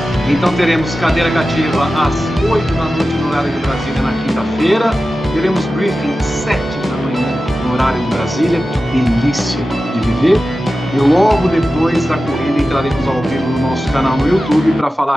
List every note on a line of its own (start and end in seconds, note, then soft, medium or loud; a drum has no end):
0.00 1.07 B2 loud
0.00 0.44 F#3 medium
0.00 1.08 F#3 loud
0.00 1.10 B3 loud
0.00 1.42 B3 medium
0.00 0.13 D4 medium
0.00 1.08 D4 loud
0.00 1.08 F#4 loud
0.00 3.61 B4 medium
0.00 1.09 C#5 loud
0.00 0.14 D5 loud
0.00 1.08 F#5 medium
0.00 1.08 C#6 medium
0.12 0.33 A2 medium
0.12 1.09 D4 medium
0.12 0.46 B4 loud
0.12 kick medium
0.12 crash medium
0.44 0.65 B1 medium
0.44 1.09 F#3 medium
0.44 1.04 F#5 loud
0.44 snare loud
0.44 crash medium
0.78 0.97 B1 loud
0.78 crash medium
1.06 1.28 E1 medium
1.06 3.63 E3 loud
1.06 1.39 G3 medium
1.06 1.70 E5 loud
1.06 kick loud
1.06 crash medium
1.10 3.63 E2 medium
1.10 3.64 B2 loud
1.10 3.63 B3 loud
1.10 3.63 E4 loud
1.10 3.64 G4 loud
1.10 3.64 B4 loud
1.10 3.63 E5 medium
1.10 3.62 G5 medium
1.10 3.62 E6 medium
1.41 1.61 A1 loud
1.41 2.36 G3 medium
1.41 crash medium
1.70 1.92 E1 medium
1.70 2.68 E4 medium
1.70 2.35 D5 loud
1.70 snare loud
1.70 crash medium
2.05 2.24 G1 medium
2.05 3.31 B3 medium
2.05 kick medium
2.05 crash medium
2.35 2.56 E1 medium
2.35 2.99 G3 medium
2.35 3.27 E5 medium
2.35 kick loud
2.35 crash medium
2.68 2.88 E1 loud
2.68 3.64 E4 medium
2.68 kick medium
2.68 crash medium
3.00 3.20 E1 medium
3.00 3.64 G3 medium
3.00 3.64 G5 loud
3.00 snare loud
3.00 crash medium
3.32 3.52 B1 medium
3.32 3.64 B3 medium
3.32 crash medium
3.63 3.84 D2 medium
3.63 4.61 D3 medium
3.63 4.61 F#3 medium
3.63 4.92 F#3 medium
3.63 4.61 A3 loud
3.63 4.60 D4 loud
3.63 4.60 F#4 loud
3.63 4.59 B4 medium
3.63 4.24 F#5 loud
3.63 kick loud
3.63 crash loud
3.96 4.16 D2 medium
3.96 5.24 B3 medium
3.96 kick medium
3.96 closed hi-hat medium
4.28 4.68 D2 medium
4.28 5.87 A4 medium
4.28 snare loud
4.28 closed hi-hat medium
4.60 5.55 D3 medium
4.60 5.56 F#3 medium
4.60 5.54 A3 medium
4.60 5.56 D4 medium
4.60 5.57 D4 medium
4.60 5.57 F#4 medium
4.60 5.58 B4 medium
4.60 4.92 E5 medium
4.60 closed hi-hat medium
4.92 5.12 D2 medium
4.92 6.19 F#3 medium
4.92 5.25 D5 medium
4.92 kick medium
4.92 closed hi-hat medium
5.24 5.44 D3 medium
5.24 6.51 B3 medium
5.24 5.57 B4 medium
5.24 kick medium
5.24 closed hi-hat medium
5.56 5.77 D2 medium
5.56 6.18 D3 medium
5.56 6.20 F#3 medium
5.56 6.19 A3 medium
5.56 7.15 D4 medium
5.56 6.21 D4 medium
5.56 6.21 F#4 medium
5.56 6.22 B4 medium
5.56 6.20 G5 medium
5.56 snare loud
5.56 closed hi-hat medium
5.88 6.09 D2 medium
5.88 6.83 A4 medium
5.88 closed hi-hat medium
6.20 6.40 D2 medium
6.20 7.14 D3 medium
6.20 7.46 F#3 medium
6.20 7.17 F#3 medium
6.20 7.14 A3 medium
6.20 7.16 D4 medium
6.20 7.16 F#4 loud
6.20 7.15 B4 loud
6.20 6.80 F#5 loud
6.20 kick loud
6.20 closed hi-hat medium
6.52 6.72 D2 medium
6.52 7.79 B3 medium
6.52 kick medium
6.52 closed hi-hat medium
6.83 7.05 D2 medium
6.83 8.42 A4 medium
6.83 snare loud
6.83 closed hi-hat medium
7.15 7.36 D2 medium
7.15 8.10 D3 medium
7.15 8.10 F#3 medium
7.15 8.11 A3 medium
7.15 8.10 D4 medium
7.15 8.10 F#4 medium
7.15 8.13 B4 medium
7.15 7.46 E5 medium
7.15 closed hi-hat medium
7.47 7.68 D2 medium
7.47 8.74 F#3 medium
7.47 7.80 D5 medium
7.47 kick medium
7.47 closed hi-hat medium
7.79 8.00 F#2 medium
7.79 11.29 B3 medium
7.79 8.13 B4 medium
7.79 kick medium
7.79 closed hi-hat medium
8.11 8.32 D2 medium
8.11 8.73 D3 medium
8.11 8.73 F#3 medium
8.11 8.74 A3 medium
8.11 8.75 D4 medium
8.11 8.74 D4 medium
8.11 8.74 F#4 medium
8.11 8.77 B4 medium
8.11 8.71 F#5 loud
8.11 snare loud
8.11 closed hi-hat medium
8.43 8.64 A#1 medium
8.43 8.76 A4 medium
8.43 closed hi-hat medium
8.74 8.95 B1 medium
8.74 9.69 B2 medium
8.74 9.06 F#3 medium
8.74 9.70 F#3 loud
8.74 9.71 B3 loud
8.74 9.70 D4 medium
8.74 9.69 F#4 medium
8.74 9.69 C#5 loud
8.74 9.36 F#5 medium
8.74 kick loud
8.74 closed hi-hat medium
9.06 9.27 B1 medium
9.06 10.02 F#3 medium
9.06 kick medium
9.06 closed hi-hat medium
9.38 9.79 B1 medium
9.38 10.98 D4 medium
9.38 snare loud
9.38 closed hi-hat medium
9.70 10.65 B2 medium
9.70 10.66 F#3 medium
9.70 10.67 B3 medium
9.70 10.65 D4 medium
9.70 10.65 F#4 medium
9.70 10.65 C#5 medium
9.70 10.02 E5 medium
9.70 closed hi-hat medium
10.03 10.24 B1 medium
10.03 10.34 F#3 medium
10.03 10.36 D5 medium
10.03 kick medium
10.03 closed hi-hat loud
10.35 10.55 B2 medium
10.35 11.30 F#3 medium
10.35 10.69 B4 medium
10.35 kick medium
10.35 closed hi-hat medium
10.66 10.87 B1 medium
10.66 11.29 B2 medium
10.66 11.29 F#3 medium
10.66 11.31 B3 medium
10.66 11.30 D4 medium
10.66 11.30 F#4 medium
10.66 11.30 C#5 medium
10.66 11.33 F#5 medium
10.66 snare loud
10.66 closed hi-hat medium
10.98 11.19 B1 medium
10.98 11.31 D4 medium
10.98 closed hi-hat medium
11.30 11.51 E1 medium
11.30 12.25 E2 medium
11.30 12.26 B2 medium
11.30 12.25 E3 loud
11.30 12.58 G3 medium
11.30 12.29 B3 medium
11.30 12.26 E4 loud
11.30 12.26 G4 medium
11.30 12.27 B4 loud
11.30 12.26 E5 medium
11.30 kick loud
11.30 closed hi-hat medium
11.63 11.83 E1 medium
11.63 12.90 B3 medium
11.63 kick medium
11.63 closed hi-hat medium
11.94 12.15 E1 medium
11.94 13.53 G4 medium
11.94 snare loud
11.94 closed hi-hat medium
12.26 12.47 E1 medium
12.26 13.86 B2 medium
12.26 13.22 E3 medium
12.26 13.23 B3 medium
12.26 13.22 E4 medium
12.26 13.22 G4 medium
12.26 13.24 B4 medium
12.26 12.91 D5 medium
12.26 closed hi-hat medium
12.31 13.87 E2 medium
12.59 12.79 E1 medium
12.59 13.86 G3 medium
12.59 kick medium
12.59 closed hi-hat medium
12.90 13.11 G1 medium
12.90 14.18 B3 medium
12.90 13.24 C#5 medium
12.90 kick medium
12.90 closed hi-hat medium
13.23 13.43 E1 medium
13.23 13.85 E3 medium
13.23 13.88 B3 medium
13.23 13.87 E4 medium
13.23 13.85 E4 medium
13.23 13.86 G4 medium
13.23 13.89 B4 medium
13.23 13.86 G5 medium
13.23 snare loud
13.23 closed hi-hat medium
13.55 13.75 E1 medium
13.55 13.87 G4 medium
13.55 closed hi-hat medium
13.87 14.08 D2 medium
13.87 14.81 D3 loud
13.87 14.81 F#3 medium
13.87 14.81 A3 loud
13.87 14.81 D4 loud
13.87 14.81 F#4 medium
13.87 14.81 B4 medium
13.87 14.47 F#5 loud
13.87 kick loud
13.87 closed hi-hat medium
14.19 14.40 D2 medium
14.19 14.81 B3 medium
14.19 kick medium
14.19 closed hi-hat medium
14.51 14.81 D2 medium
14.51 14.81 A4 medium
14.51 snare loud
14.51 closed hi-hat medium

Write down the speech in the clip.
Então teremos cadeira cativa às 8 da noite no horário de Brasília na quinta-feira. Teremos briefing 7 da manhã no horário de Brasília. Que delícia de viver. E logo depois da corrida entraremos ao vivo no nosso canal no YouTube para falar